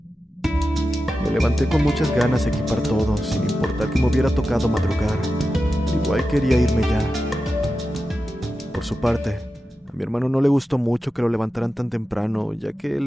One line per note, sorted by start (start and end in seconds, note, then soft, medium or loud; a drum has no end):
0.44 1.34 D2 medium
0.44 10.62 D3 medium
0.44 10.62 F3 medium
0.44 10.62 A3 medium
0.44 0.54 D4 medium
0.44 1.08 E4 medium
0.44 10.62 E5 medium
0.44 kick loud
0.44 shaker soft
0.62 closed hi-hat soft
0.62 shaker soft
0.76 0.86 A3 medium
0.76 muted conga soft
0.76 shaker medium
0.94 closed hi-hat medium
0.94 shaker soft
1.08 1.68 G4 loud
1.08 1.25 D5 medium
1.08 kick loud
1.08 cross-stick medium
1.08 shaker soft
1.25 1.56 A4 medium
1.25 closed hi-hat soft
1.25 shaker soft
1.40 3.26 D2 medium
1.40 claves medium
1.40 shaker medium
1.58 1.71 C4 medium
1.58 closed hi-hat medium
1.58 shaker soft
1.71 1.79 F4 medium
1.71 kick loud
1.71 shaker soft
1.79 1.87 E4 medium
1.87 2.05 F4 medium
1.87 2.03 G4 medium
1.87 closed hi-hat soft
1.87 high conga medium
1.87 shaker soft
1.97 2.04 E4 medium
2.04 2.14 D4 medium
2.04 2.64 D4 medium
2.04 shaker medium
2.21 cross-stick medium
2.21 closed hi-hat medium
2.21 high conga medium
2.21 shaker soft
2.36 2.46 A3 medium
2.36 kick medium
2.36 shaker soft
2.53 closed hi-hat soft
2.53 high conga medium
2.53 low conga medium
2.53 shaker soft
2.68 2.84 D5 medium
2.68 shaker medium
2.84 3.15 A4 medium
2.84 closed hi-hat medium
2.84 muted conga medium
2.84 high conga medium
2.84 shaker soft
3.00 kick loud
3.00 shaker soft
3.17 3.31 C4 medium
3.17 closed hi-hat soft
3.17 high conga soft
3.17 shaker soft
3.32 muted conga medium
3.32 low conga loud
3.32 shaker medium
3.49 3.62 G4 medium
3.49 closed hi-hat medium
3.49 shaker soft
3.63 3.74 D4 medium
3.63 kick loud
3.63 cross-stick medium
3.63 shaker soft
3.81 closed hi-hat soft
3.81 high conga medium
3.81 shaker soft
3.95 4.69 D2 medium
3.95 4.06 A3 medium
3.95 claves medium
3.95 shaker medium
4.13 closed hi-hat medium
4.13 shaker soft
4.27 4.44 D5 medium
4.27 kick loud
4.27 shaker soft
4.44 4.75 A4 medium
4.44 closed hi-hat soft
4.44 muted conga medium
4.44 shaker soft
4.59 high conga medium
4.59 shaker medium
4.77 5.49 F2 medium
4.77 4.91 C4 medium
4.77 cross-stick medium
4.77 closed hi-hat soft
4.77 shaker soft
4.91 5.54 E4 medium
4.91 kick medium
4.91 shaker soft
5.08 5.22 G4 medium
5.08 closed hi-hat soft
5.08 muted conga medium
5.08 shaker soft
5.23 5.33 D4 loud
5.23 shaker medium
5.40 closed hi-hat soft
5.40 muted conga medium
5.40 high conga medium
5.40 shaker soft
5.55 6.45 D2 medium
5.55 5.65 A3 medium
5.55 6.15 B4 loud
5.55 kick loud
5.55 shaker soft
5.73 closed hi-hat soft
5.73 shaker soft
5.87 6.04 D5 medium
5.87 muted conga soft
5.87 shaker medium
6.05 6.35 A4 medium
6.05 closed hi-hat medium
6.05 shaker soft
6.19 kick loud
6.19 cross-stick medium
6.19 shaker soft
6.36 6.50 C4 medium
6.36 closed hi-hat soft
6.36 shaker soft
6.51 8.36 D2 medium
6.51 6.81 A4 loud
6.51 claves medium
6.51 shaker medium
6.68 6.81 G4 medium
6.68 closed hi-hat medium
6.68 shaker soft
6.83 6.93 D4 loud
6.83 7.12 G4 loud
6.83 kick loud
6.83 shaker soft
7.00 closed hi-hat soft
7.00 high conga medium
7.00 shaker soft
7.14 7.25 A3 medium
7.14 7.45 F4 medium
7.14 shaker medium
7.32 cross-stick medium
7.32 closed hi-hat soft
7.32 high conga medium
7.32 shaker soft
7.46 8.10 D4 medium
7.46 7.63 D5 medium
7.46 kick loud
7.46 shaker soft
7.63 7.94 A4 medium
7.63 closed hi-hat soft
7.63 high conga medium
7.63 low conga medium
7.63 shaker soft
7.79 shaker medium
7.95 8.10 C4 medium
7.95 closed hi-hat medium
7.95 muted conga medium
7.95 high conga medium
7.95 shaker soft
8.10 8.70 E4 medium
8.10 kick loud
8.10 shaker soft
8.28 8.41 G4 medium
8.28 closed hi-hat soft
8.28 high conga soft
8.28 shaker soft
8.42 8.52 D4 medium
8.42 muted conga soft
8.42 low conga medium
8.42 shaker medium
8.60 closed hi-hat medium
8.60 shaker soft
8.74 8.84 A3 medium
8.74 kick loud
8.74 cross-stick medium
8.74 shaker soft
8.91 closed hi-hat soft
8.91 high conga medium
8.91 shaker soft
9.06 9.80 D2 medium
9.06 10.30 D4 loud
9.06 9.23 D5 medium
9.06 claves medium
9.06 shaker medium
9.23 9.54 A4 medium
9.23 closed hi-hat medium
9.23 shaker soft
9.38 kick loud
9.38 shaker soft
9.55 9.69 C4 medium
9.55 closed hi-hat soft
9.55 muted conga medium
9.55 shaker soft
9.70 high conga medium
9.70 shaker medium
9.87 10.60 F2 medium
9.87 10.00 G4 medium
9.87 cross-stick medium
9.87 closed hi-hat soft
9.87 shaker soft
10.02 10.12 D4 loud
10.02 kick loud
10.02 shaker soft
10.19 closed hi-hat soft
10.19 muted conga medium
10.19 shaker soft
10.34 10.44 A3 medium
10.34 shaker medium
10.51 closed hi-hat soft
10.51 muted conga medium
10.51 high conga medium
10.51 shaker soft